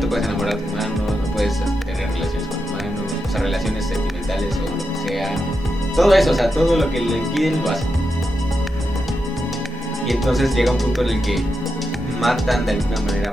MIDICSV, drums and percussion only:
0, 0, Header, 1, 2, 480
1, 0, Start_track
1, 0, Tempo, 571429
1, 1875, Time_signature, 4, 2, 24, 8
1, 11163, End_track
2, 0, Start_track
2, 0, Title_t, "Drums"
2, 91, Note_on_c, 9, 69, 31
2, 175, Note_off_c, 9, 69, 0
2, 192, Note_on_c, 9, 64, 71
2, 195, Note_on_c, 9, 69, 74
2, 276, Note_off_c, 9, 64, 0
2, 279, Note_off_c, 9, 69, 0
2, 327, Note_on_c, 9, 69, 31
2, 331, Note_on_c, 9, 60, 63
2, 411, Note_off_c, 9, 69, 0
2, 415, Note_off_c, 9, 60, 0
2, 431, Note_on_c, 9, 26, 72
2, 435, Note_on_c, 9, 69, 42
2, 515, Note_off_c, 9, 26, 0
2, 519, Note_off_c, 9, 69, 0
2, 567, Note_on_c, 9, 60, 41
2, 571, Note_on_c, 9, 69, 28
2, 651, Note_off_c, 9, 60, 0
2, 655, Note_off_c, 9, 69, 0
2, 676, Note_on_c, 9, 69, 76
2, 760, Note_off_c, 9, 69, 0
2, 808, Note_on_c, 9, 36, 94
2, 809, Note_on_c, 9, 69, 29
2, 892, Note_off_c, 9, 36, 0
2, 893, Note_off_c, 9, 69, 0
2, 908, Note_on_c, 9, 60, 70
2, 912, Note_on_c, 9, 64, 69
2, 914, Note_on_c, 9, 36, 114
2, 916, Note_on_c, 9, 69, 41
2, 992, Note_off_c, 9, 60, 0
2, 996, Note_off_c, 9, 64, 0
2, 998, Note_off_c, 9, 36, 0
2, 1000, Note_off_c, 9, 69, 0
2, 1049, Note_on_c, 9, 69, 30
2, 1133, Note_off_c, 9, 69, 0
2, 1155, Note_on_c, 9, 60, 51
2, 1158, Note_on_c, 9, 69, 73
2, 1239, Note_off_c, 9, 60, 0
2, 1242, Note_off_c, 9, 69, 0
2, 1290, Note_on_c, 9, 69, 30
2, 1374, Note_off_c, 9, 69, 0
2, 1397, Note_on_c, 9, 69, 43
2, 1481, Note_off_c, 9, 69, 0
2, 1524, Note_on_c, 9, 60, 72
2, 1527, Note_on_c, 9, 26, 78
2, 1608, Note_off_c, 9, 60, 0
2, 1611, Note_off_c, 9, 26, 0
2, 1633, Note_on_c, 9, 64, 66
2, 1636, Note_on_c, 9, 69, 68
2, 1717, Note_off_c, 9, 64, 0
2, 1720, Note_off_c, 9, 69, 0
2, 1758, Note_on_c, 9, 60, 48
2, 1771, Note_on_c, 9, 69, 29
2, 1842, Note_off_c, 9, 60, 0
2, 1855, Note_off_c, 9, 69, 0
2, 1874, Note_on_c, 9, 36, 112
2, 1877, Note_on_c, 9, 69, 42
2, 1958, Note_off_c, 9, 36, 0
2, 1961, Note_off_c, 9, 69, 0
2, 2009, Note_on_c, 9, 69, 31
2, 2093, Note_off_c, 9, 69, 0
2, 2108, Note_on_c, 9, 60, 68
2, 2113, Note_on_c, 9, 69, 71
2, 2192, Note_off_c, 9, 60, 0
2, 2197, Note_off_c, 9, 69, 0
2, 2245, Note_on_c, 9, 69, 35
2, 2329, Note_off_c, 9, 69, 0
2, 2350, Note_on_c, 9, 60, 50
2, 2352, Note_on_c, 9, 26, 77
2, 2352, Note_on_c, 9, 64, 70
2, 2356, Note_on_c, 9, 69, 43
2, 2434, Note_off_c, 9, 60, 0
2, 2436, Note_off_c, 9, 26, 0
2, 2436, Note_off_c, 9, 64, 0
2, 2440, Note_off_c, 9, 69, 0
2, 2488, Note_on_c, 9, 69, 28
2, 2572, Note_off_c, 9, 69, 0
2, 2592, Note_on_c, 9, 69, 76
2, 2676, Note_off_c, 9, 69, 0
2, 2726, Note_on_c, 9, 36, 98
2, 2726, Note_on_c, 9, 60, 76
2, 2729, Note_on_c, 9, 69, 31
2, 2810, Note_off_c, 9, 36, 0
2, 2810, Note_off_c, 9, 60, 0
2, 2813, Note_off_c, 9, 69, 0
2, 2833, Note_on_c, 9, 36, 119
2, 2834, Note_on_c, 9, 69, 42
2, 2917, Note_off_c, 9, 36, 0
2, 2918, Note_off_c, 9, 69, 0
2, 2967, Note_on_c, 9, 69, 31
2, 2971, Note_on_c, 9, 60, 48
2, 3051, Note_off_c, 9, 69, 0
2, 3055, Note_off_c, 9, 60, 0
2, 3070, Note_on_c, 9, 64, 70
2, 3073, Note_on_c, 9, 36, 64
2, 3073, Note_on_c, 9, 69, 76
2, 3154, Note_off_c, 9, 64, 0
2, 3157, Note_off_c, 9, 36, 0
2, 3157, Note_off_c, 9, 69, 0
2, 3205, Note_on_c, 9, 69, 32
2, 3289, Note_off_c, 9, 69, 0
2, 3311, Note_on_c, 9, 69, 43
2, 3320, Note_on_c, 9, 60, 80
2, 3395, Note_off_c, 9, 69, 0
2, 3404, Note_off_c, 9, 60, 0
2, 3442, Note_on_c, 9, 26, 76
2, 3446, Note_on_c, 9, 69, 28
2, 3526, Note_off_c, 9, 26, 0
2, 3530, Note_off_c, 9, 69, 0
2, 3552, Note_on_c, 9, 69, 75
2, 3559, Note_on_c, 9, 60, 50
2, 3636, Note_off_c, 9, 69, 0
2, 3643, Note_off_c, 9, 60, 0
2, 3685, Note_on_c, 9, 69, 31
2, 3769, Note_off_c, 9, 69, 0
2, 3790, Note_on_c, 9, 64, 67
2, 3791, Note_on_c, 9, 36, 114
2, 3794, Note_on_c, 9, 69, 42
2, 3874, Note_off_c, 9, 64, 0
2, 3875, Note_off_c, 9, 36, 0
2, 3878, Note_off_c, 9, 69, 0
2, 3922, Note_on_c, 9, 60, 81
2, 3922, Note_on_c, 9, 69, 30
2, 4006, Note_off_c, 9, 60, 0
2, 4006, Note_off_c, 9, 69, 0
2, 4028, Note_on_c, 9, 69, 74
2, 4112, Note_off_c, 9, 69, 0
2, 4158, Note_on_c, 9, 60, 50
2, 4164, Note_on_c, 9, 69, 31
2, 4242, Note_off_c, 9, 60, 0
2, 4248, Note_off_c, 9, 69, 0
2, 4268, Note_on_c, 9, 26, 77
2, 4272, Note_on_c, 9, 69, 43
2, 4352, Note_off_c, 9, 26, 0
2, 4356, Note_off_c, 9, 69, 0
2, 4405, Note_on_c, 9, 69, 29
2, 4489, Note_off_c, 9, 69, 0
2, 4505, Note_on_c, 9, 60, 75
2, 4507, Note_on_c, 9, 64, 68
2, 4510, Note_on_c, 9, 69, 75
2, 4589, Note_off_c, 9, 60, 0
2, 4591, Note_off_c, 9, 64, 0
2, 4594, Note_off_c, 9, 69, 0
2, 4644, Note_on_c, 9, 36, 98
2, 4644, Note_on_c, 9, 69, 32
2, 4728, Note_off_c, 9, 36, 0
2, 4728, Note_off_c, 9, 69, 0
2, 4746, Note_on_c, 9, 60, 55
2, 4750, Note_on_c, 9, 36, 120
2, 4752, Note_on_c, 9, 69, 45
2, 4830, Note_off_c, 9, 60, 0
2, 4834, Note_off_c, 9, 36, 0
2, 4836, Note_off_c, 9, 69, 0
2, 4887, Note_on_c, 9, 69, 31
2, 4971, Note_off_c, 9, 69, 0
2, 4990, Note_on_c, 9, 69, 77
2, 5074, Note_off_c, 9, 69, 0
2, 5122, Note_on_c, 9, 60, 69
2, 5123, Note_on_c, 9, 69, 30
2, 5206, Note_off_c, 9, 60, 0
2, 5207, Note_off_c, 9, 69, 0
2, 5227, Note_on_c, 9, 64, 72
2, 5231, Note_on_c, 9, 69, 48
2, 5311, Note_off_c, 9, 64, 0
2, 5315, Note_off_c, 9, 69, 0
2, 5358, Note_on_c, 9, 60, 51
2, 5362, Note_on_c, 9, 26, 72
2, 5442, Note_off_c, 9, 60, 0
2, 5446, Note_off_c, 9, 26, 0
2, 5474, Note_on_c, 9, 69, 72
2, 5558, Note_off_c, 9, 69, 0
2, 5607, Note_on_c, 9, 69, 35
2, 5691, Note_off_c, 9, 69, 0
2, 5711, Note_on_c, 9, 36, 116
2, 5712, Note_on_c, 9, 60, 80
2, 5715, Note_on_c, 9, 69, 45
2, 5795, Note_off_c, 9, 36, 0
2, 5796, Note_off_c, 9, 60, 0
2, 5799, Note_off_c, 9, 69, 0
2, 5846, Note_on_c, 9, 69, 32
2, 5930, Note_off_c, 9, 69, 0
2, 5948, Note_on_c, 9, 64, 66
2, 5952, Note_on_c, 9, 69, 71
2, 5955, Note_on_c, 9, 60, 47
2, 6032, Note_off_c, 9, 64, 0
2, 6036, Note_off_c, 9, 69, 0
2, 6039, Note_off_c, 9, 60, 0
2, 6088, Note_on_c, 9, 69, 33
2, 6172, Note_off_c, 9, 69, 0
2, 6189, Note_on_c, 9, 26, 74
2, 6193, Note_on_c, 9, 69, 43
2, 6273, Note_off_c, 9, 26, 0
2, 6277, Note_off_c, 9, 69, 0
2, 6327, Note_on_c, 9, 60, 68
2, 6327, Note_on_c, 9, 69, 27
2, 6411, Note_off_c, 9, 60, 0
2, 6411, Note_off_c, 9, 69, 0
2, 6434, Note_on_c, 9, 69, 75
2, 6518, Note_off_c, 9, 69, 0
2, 6562, Note_on_c, 9, 60, 45
2, 6564, Note_on_c, 9, 36, 97
2, 6565, Note_on_c, 9, 69, 34
2, 6646, Note_off_c, 9, 60, 0
2, 6648, Note_off_c, 9, 36, 0
2, 6649, Note_off_c, 9, 69, 0
2, 6670, Note_on_c, 9, 36, 117
2, 6671, Note_on_c, 9, 64, 74
2, 6675, Note_on_c, 9, 69, 45
2, 6754, Note_off_c, 9, 36, 0
2, 6755, Note_off_c, 9, 64, 0
2, 6759, Note_off_c, 9, 69, 0
2, 6810, Note_on_c, 9, 69, 30
2, 6894, Note_off_c, 9, 69, 0
2, 6908, Note_on_c, 9, 60, 75
2, 6910, Note_on_c, 9, 36, 62
2, 6914, Note_on_c, 9, 69, 77
2, 6992, Note_off_c, 9, 60, 0
2, 6994, Note_off_c, 9, 36, 0
2, 6998, Note_off_c, 9, 69, 0
2, 7046, Note_on_c, 9, 69, 30
2, 7130, Note_off_c, 9, 69, 0
2, 7151, Note_on_c, 9, 60, 49
2, 7154, Note_on_c, 9, 69, 45
2, 7235, Note_off_c, 9, 60, 0
2, 7238, Note_off_c, 9, 69, 0
2, 7285, Note_on_c, 9, 26, 72
2, 7289, Note_on_c, 9, 69, 29
2, 7369, Note_off_c, 9, 26, 0
2, 7373, Note_off_c, 9, 69, 0
2, 7391, Note_on_c, 9, 64, 69
2, 7395, Note_on_c, 9, 69, 75
2, 7475, Note_off_c, 9, 64, 0
2, 7479, Note_off_c, 9, 69, 0
2, 7523, Note_on_c, 9, 60, 74
2, 7526, Note_on_c, 9, 69, 31
2, 7607, Note_off_c, 9, 60, 0
2, 7610, Note_off_c, 9, 69, 0
2, 7628, Note_on_c, 9, 42, 39
2, 7630, Note_on_c, 9, 60, 52
2, 7631, Note_on_c, 9, 36, 110
2, 7631, Note_on_c, 9, 69, 42
2, 7712, Note_off_c, 9, 42, 0
2, 7714, Note_off_c, 9, 60, 0
2, 7715, Note_off_c, 9, 36, 0
2, 7715, Note_off_c, 9, 69, 0
2, 7768, Note_on_c, 9, 69, 28
2, 7852, Note_off_c, 9, 69, 0
2, 7869, Note_on_c, 9, 64, 75
2, 7873, Note_on_c, 9, 69, 72
2, 7953, Note_off_c, 9, 64, 0
2, 7957, Note_off_c, 9, 69, 0
2, 8002, Note_on_c, 9, 60, 73
2, 8004, Note_on_c, 9, 42, 54
2, 8008, Note_on_c, 9, 69, 34
2, 8086, Note_off_c, 9, 60, 0
2, 8088, Note_off_c, 9, 42, 0
2, 8092, Note_off_c, 9, 69, 0
2, 8110, Note_on_c, 9, 26, 72
2, 8110, Note_on_c, 9, 42, 40
2, 8114, Note_on_c, 9, 69, 43
2, 8194, Note_off_c, 9, 26, 0
2, 8194, Note_off_c, 9, 42, 0
2, 8198, Note_off_c, 9, 69, 0
2, 8245, Note_on_c, 9, 60, 45
2, 8249, Note_on_c, 9, 69, 29
2, 8329, Note_off_c, 9, 60, 0
2, 8333, Note_off_c, 9, 69, 0
2, 8354, Note_on_c, 9, 69, 71
2, 8438, Note_off_c, 9, 69, 0
2, 8483, Note_on_c, 9, 42, 54
2, 8484, Note_on_c, 9, 36, 91
2, 8487, Note_on_c, 9, 69, 31
2, 8567, Note_off_c, 9, 42, 0
2, 8568, Note_off_c, 9, 36, 0
2, 8571, Note_off_c, 9, 69, 0
2, 8586, Note_on_c, 9, 42, 41
2, 8586, Note_on_c, 9, 64, 77
2, 8590, Note_on_c, 9, 69, 43
2, 8591, Note_on_c, 9, 36, 106
2, 8600, Note_on_c, 9, 60, 73
2, 8670, Note_off_c, 9, 42, 0
2, 8670, Note_off_c, 9, 64, 0
2, 8674, Note_off_c, 9, 69, 0
2, 8675, Note_off_c, 9, 36, 0
2, 8684, Note_off_c, 9, 60, 0
2, 8724, Note_on_c, 9, 69, 30
2, 8808, Note_off_c, 9, 69, 0
2, 8829, Note_on_c, 9, 69, 77
2, 8833, Note_on_c, 9, 60, 51
2, 8913, Note_off_c, 9, 69, 0
2, 8917, Note_off_c, 9, 60, 0
2, 8958, Note_on_c, 9, 42, 49
2, 8962, Note_on_c, 9, 69, 32
2, 9042, Note_off_c, 9, 42, 0
2, 9046, Note_off_c, 9, 69, 0
2, 9067, Note_on_c, 9, 42, 44
2, 9071, Note_on_c, 9, 69, 43
2, 9151, Note_off_c, 9, 42, 0
2, 9155, Note_off_c, 9, 69, 0
2, 9201, Note_on_c, 9, 26, 69
2, 9201, Note_on_c, 9, 60, 71
2, 9285, Note_off_c, 9, 26, 0
2, 9285, Note_off_c, 9, 60, 0
2, 9308, Note_on_c, 9, 64, 77
2, 9312, Note_on_c, 9, 69, 69
2, 9392, Note_off_c, 9, 64, 0
2, 9396, Note_off_c, 9, 69, 0
2, 9439, Note_on_c, 9, 42, 50
2, 9439, Note_on_c, 9, 60, 53
2, 9443, Note_on_c, 9, 69, 34
2, 9523, Note_off_c, 9, 42, 0
2, 9523, Note_off_c, 9, 60, 0
2, 9527, Note_off_c, 9, 69, 0
2, 9551, Note_on_c, 9, 42, 39
2, 9552, Note_on_c, 9, 36, 100
2, 9554, Note_on_c, 9, 69, 40
2, 9635, Note_off_c, 9, 42, 0
2, 9636, Note_off_c, 9, 36, 0
2, 9638, Note_off_c, 9, 69, 0
2, 9689, Note_on_c, 9, 69, 28
2, 9773, Note_off_c, 9, 69, 0
2, 9793, Note_on_c, 9, 60, 74
2, 9798, Note_on_c, 9, 69, 70
2, 9877, Note_off_c, 9, 60, 0
2, 9882, Note_off_c, 9, 69, 0
2, 9926, Note_on_c, 9, 42, 53
2, 9929, Note_on_c, 9, 69, 31
2, 10010, Note_off_c, 9, 42, 0
2, 10013, Note_off_c, 9, 69, 0
2, 10020, Note_on_c, 9, 60, 43
2, 10032, Note_on_c, 9, 26, 69
2, 10032, Note_on_c, 9, 42, 41
2, 10032, Note_on_c, 9, 64, 75
2, 10035, Note_on_c, 9, 69, 41
2, 10104, Note_off_c, 9, 60, 0
2, 10116, Note_off_c, 9, 26, 0
2, 10116, Note_off_c, 9, 42, 0
2, 10116, Note_off_c, 9, 64, 0
2, 10119, Note_off_c, 9, 69, 0
2, 10170, Note_on_c, 9, 69, 27
2, 10254, Note_off_c, 9, 69, 0
2, 10276, Note_on_c, 9, 69, 74
2, 10360, Note_off_c, 9, 69, 0
2, 10398, Note_on_c, 9, 60, 74
2, 10405, Note_on_c, 9, 36, 100
2, 10405, Note_on_c, 9, 42, 52
2, 10409, Note_on_c, 9, 69, 31
2, 10482, Note_off_c, 9, 60, 0
2, 10489, Note_off_c, 9, 36, 0
2, 10489, Note_off_c, 9, 42, 0
2, 10493, Note_off_c, 9, 69, 0
2, 10508, Note_on_c, 9, 42, 40
2, 10512, Note_on_c, 9, 36, 109
2, 10512, Note_on_c, 9, 69, 39
2, 10592, Note_off_c, 9, 42, 0
2, 10596, Note_off_c, 9, 36, 0
2, 10596, Note_off_c, 9, 69, 0
2, 10644, Note_on_c, 9, 60, 48
2, 10650, Note_on_c, 9, 69, 28
2, 10728, Note_off_c, 9, 60, 0
2, 10734, Note_off_c, 9, 69, 0
2, 10751, Note_on_c, 9, 36, 60
2, 10754, Note_on_c, 9, 64, 79
2, 10758, Note_on_c, 9, 69, 70
2, 10835, Note_off_c, 9, 36, 0
2, 10838, Note_off_c, 9, 64, 0
2, 10842, Note_off_c, 9, 69, 0
2, 10888, Note_on_c, 9, 42, 48
2, 10892, Note_on_c, 9, 69, 31
2, 10972, Note_off_c, 9, 42, 0
2, 10976, Note_off_c, 9, 69, 0
2, 10991, Note_on_c, 9, 60, 77
2, 10994, Note_on_c, 9, 42, 43
2, 10997, Note_on_c, 9, 69, 43
2, 11075, Note_off_c, 9, 60, 0
2, 11078, Note_off_c, 9, 42, 0
2, 11081, Note_off_c, 9, 69, 0
2, 11126, Note_on_c, 9, 26, 70
2, 11130, Note_on_c, 9, 69, 27
2, 11163, Note_off_c, 9, 26, 0
2, 11163, Note_off_c, 9, 69, 0
2, 11163, End_track
0, 0, End_of_file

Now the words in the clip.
te puedes enamorar de humanos, no puedes tener relaciones con humanos, o sea, relaciones sentimentales o lo que sea. Todo eso, o sea, todo lo que le impiden lo hace. Y entonces llega un punto en el que matan de alguna manera